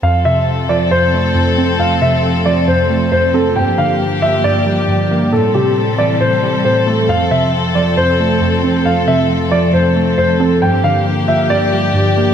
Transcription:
<<
  \new Staff \with { instrumentName = "Grand piano" } { \time 4/4 \key f \major \tempo 4 = 136 f''8 e''8 r8 d''8 c''2 | f''8 e''8 r8 d''8 c''4 c''8 a'8 | g''8 f''8 r8 e''8 d''2 | a'8 g'8 r8 d''8 c''4 c''8 a'8 |
f''8 e''8 r8 d''8 c''2 | f''8 e''8 r8 d''8 c''4 c''8 a'8 | g''8 f''8 r8 e''8 d''2 | }
  \new Staff \with { instrumentName = "String section" } { \time 4/4 \key f \major << { <c' a'>1~ | <c' a'>1 | <bes g'>1 | <c' a'>1~ |
<c' a'>1~ | <c' a'>1 | <bes g'>1 | } \\ { f1~ | f1~ | f1 | g1 |
f1~ | f1~ | f1 | } >> }
  \new Staff \with { instrumentName = "Synth keys" } { \clef bass \time 4/4 \key f \major f,8 c4 f8 f,8 a8 f,8 c'8 | f,8 c4 f8 f,8 a8 f,8 c'8 | g,8 d4 f8 g,8 g8 g,8 bes8 | a,8 c4 e8 a,8 g8 a,8 a8 |
f,8 c4 f8 f,8 a8 f,8 c'8 | f,8 c4 f8 f,8 a8 f,8 c'8 | g,8 d4 f8 g,8 g8 g,8 bes8 | }
>>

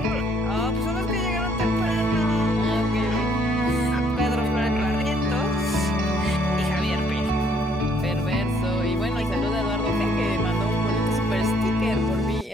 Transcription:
<<
  \new Staff \with { instrumentName = "String section" } { \time 4/4 \key a \major \tempo 4 = 58 << { <e' b' cis'''>1 | <fis' d'' d'''>1 | <e' b' cis'''>1 | } \\ { a''2 b''2 | a''1 | a''1 | } >> }
  \new Staff \with { instrumentName = "Clean electric guitar" } { \time 4/4 \key a \major <a, e'>8 b8 cis'8 e'8 e8 cis'8 e'8 b8 | fis'4 d'8 e'16 fis'16 a8 d'8 fis'8 a8 | <a, e'>8 b8 cis'8 e'8 e8 cis'8 e'8 b8 | }
  \new Staff \with { instrumentName = "Felt piano" } { \time 4/4 \key a \major a8 e'8 a8 e'8 a8 e'8 a8 e'8 | d'8 d8 d8 fis2 d8 | b8 e'8 cis'8 e'8 a8 e'8 a8 e'8 | }
  \new Staff \with { instrumentName = "Cello" } { \time 4/4 \key a \major r4. a4. b4 | a4 gis4 fis8 a4 r8 | r4. gis8 a2 | }
  \new Staff \with { instrumentName = "Fretless electric bass" } { \clef bass \time 4/4 \key a \major a,,4. a,,8 a,,4. cis,8 | d,4. d,8 d,4 cis,8 gis,,8 | a,,4. a,,8 a,,4. cis,8 | }
>>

